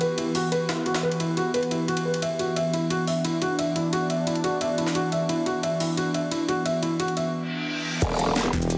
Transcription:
Already playing: E3 B3 G4
0.01 B4, ride
0.18 E4, closed hi-hat, ride
0.35 F#4, open hi-hat
0.52 B4, closed hi-hat, ride
0.69 E4, snare, ride
0.86 F#4, ride
0.94 snare, ride
1.03 B4
1.12 ride
1.20 E4, closed hi-hat, ride
1.37 F#4, ride
1.54 B4, closed hi-hat, ride
1.63 ride
1.71 E4, ride
1.88 F#4, closed hi-hat, ride
1.97 ride
2.05 B4, closed hi-hat
2.14 ride
2.22 E5, closed hi-hat, ride
2.39 F#4, ride
2.56 D4 E5, closed hi-hat, ride
2.73 E4, closed hi-hat, ride
2.90 F#4, closed hi-hat, ride
3.07 E5, closed hi-hat, open hi-hat
3.24 E4, closed hi-hat, ride
3.42 F#4, closed hi-hat, ride
3.59 E5, closed hi-hat, ride
3.76 E4, ride
3.93 F#4, closed hi-hat, ride
4.10 E5, closed hi-hat, ride
4.27 E4, closed hi-hat, ride
4.35 ride
4.44 F#4, ride
4.61 E5, closed hi-hat, ride
4.78 E4, closed hi-hat, ride
4.87 snare
4.95 F#4, closed hi-hat, ride
5.12 E5, closed hi-hat, ride
5.29 E4, closed hi-hat, ride
5.46 F#4, closed hi-hat, ride
5.63 E5, closed hi-hat, ride
5.80 E4, open hi-hat
5.97 F#4, closed hi-hat, ride
6.14 E5, closed hi-hat, ride
6.31 E4, closed hi-hat, ride
6.48 F#4, closed hi-hat, ride
6.65 E5, closed hi-hat, ride
6.82 E4, closed hi-hat, ride
7.00 F#4, closed hi-hat, ride
7.08 ride
7.17 E5, closed hi-hat, ride
7.34 reverse cymbal
8.02 E1 E3 B3 G4, kick, closed hi-hat, crash, ride, shaker
8.19 closed hi-hat, ride
8.36 snare, closed hi-hat, ride, shaker
8.45 snare
8.53 E1, kick, snare, closed hi-hat, open hi-hat, shaker
8.62 shaker
8.70 closed hi-hat, ride, shaker

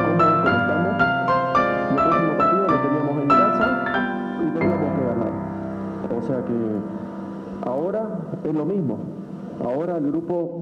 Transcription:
Already playing: A2 F3 C4 F4 C5 D5 C6 D6
0.19 E5 E6
0.46 G2 G3 B3 D4 F5 F6
0.99 C3 F5 F6
1.28 C5 C6
1.55 G#3 C4 F4 D5 D6
1.98 E5 E6
2.12 G#3 C4 F4 D5 D6
2.40 E5 E6
2.69 C3 D5 D6
3.30 G3 B3 F4 E5 E6
3.61 F5 F6
3.86 A6
3.94 G3 B3 F4 G5 G6
4.60 C2 G2 E3 G3 C4 E4 C7

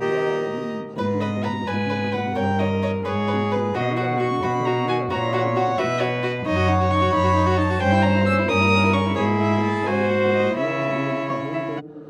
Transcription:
Already playing: D#3 G4 D#5 A#5
0.97 G#2 B4
1.20 B4 D#5
1.44 B4 A#5
1.67 G#2 B4 G#5
1.90 B4
2.12 B4 F#5
2.35 G2 A#4 C#5 G5
2.59 C#5 D#5
2.83 C#5 D#5
3.05 G#2 G#4 B4 C#5
3.28 B4
3.51 B4
3.74 B2 F#4 D#5
3.96 F#4 F#5
4.20 F#4 C#6
4.43 B2 F#4 B5
4.65 F#4 A#5
4.88 F#4 G#5
5.10 A#2 F#4 C#5 A#5
5.33 F#4 F#5
5.56 F#4 F#5
5.78 B2 F#4 B4 E5
6.00 F#4 C#5
6.23 F#4 D#5
6.45 F#2 D#4 C#5 D#5
6.56 F#4
6.68 D#4 F#5
6.80 F#4
6.91 D#4 C#6
7.02 F#4
7.12 F#2 D#4 B5
7.24 F#4
7.35 D#4
7.46 F#4
7.57 D#4 A5
7.70 F#4
7.80 G2 C#4 C5 G5
7.92 E4
8.02 C#4 A#5
8.15 E4
8.26 C#4 E6
8.39 E4
8.48 G2 C#4 A#4 D#6
8.61 E4
8.72 C#4
8.84 E4
8.93 C#4 C#6
9.06 E4
9.16 G#2 E4 G#4 C#5
9.40 E5
9.63 A5
9.86 G#2 F#4 C5 G#5
10.10 F#5
10.33 D#5
10.56 C#3 E4 C#5 E5
11.29 C#5
11.53 E5
11.77 F#5

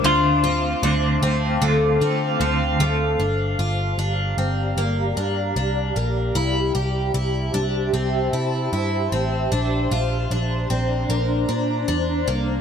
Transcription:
Already playing: C5 D6
0.04 D2 D3 A3 C4 D4 F4 F5 A5
0.43 C4 F4
0.47 A3
0.82 D2 D3 A3 C4 D4 F4
1.21 D2 C4 F4
1.26 A3
1.60 D2 D3 A3 C4 F5
1.65 F4
2.00 D3 C4 F4
2.05 A3
2.39 D2 D3 A3 C4 F4
2.79 D2 A3 C4 F4
3.20 G1 D4 G4 D5 F5 A#5
3.59 G1 F4
3.98 G1 D4
4.37 G1 C4
4.77 G1 A#3
5.17 G2 D4
5.56 C2 D4
5.96 A#1 A#3
6.35 C2 E4 C5 E5 A5
6.75 C2 G4
7.14 C2 E4
7.54 C2 D4
7.93 C2 C4
8.33 C3 E4
8.73 G2 E4
9.12 A1 C4
9.52 A#1 D4 D5 A#5
9.91 A#1 F4
10.31 A#1 D4
10.70 A#1 C4
11.09 A#1 A#3
11.49 A#2 D4
11.88 E2 D4
12.28 C2 A#3

